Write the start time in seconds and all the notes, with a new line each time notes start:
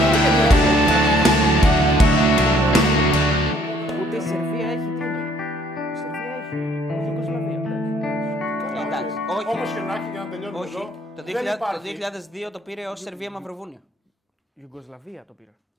Already playing: D2 E3 B3 D4 E4 G4 E5 B5 D6
0.12 E3 B3 D4 E4 G4 G5, crash
0.31 B3 E4 G4
0.49 D2 D3 F#3 A3 D4 F#4 A5, kick, crash
0.87 D2 E3 F#3 A3 D4 F#4, crash
1.05 A3 D4 F#4
1.23 D2 D3 E3 F#3 A3 D4 F#4, snare, crash
1.61 D2 F#3 A3 D4 F#4 F#5, kick, crash
1.80 D4 F#4, muted distorted electric guitar stroke
1.84 A3
2.00 D2 F#4 E5, kick, crash
2.17 A3 D4 F#4
2.37 C2 F#3 A3 D4 F#4, crash
2.55 A3 D4 F#4, muted distorted electric guitar stroke
2.75 D2 D3 F#3 A3 D4 F#4, snare, crash
2.94 A3 D4 F#4
3.13 D2 F#3 A3 D4 F#4, crash
3.31 A3 D4 F#4
3.50 E3
3.88 B3
4.26 E3
4.63 B3
5.01 D4
5.39 G4
5.77 D4
6.14 G4
6.52 D3
6.90 E3
7.28 E3
7.66 A3
8.03 D4
8.41 F#4
8.78 D4
9.17 F#4
9.53 E3 B3 D4
9.57 G4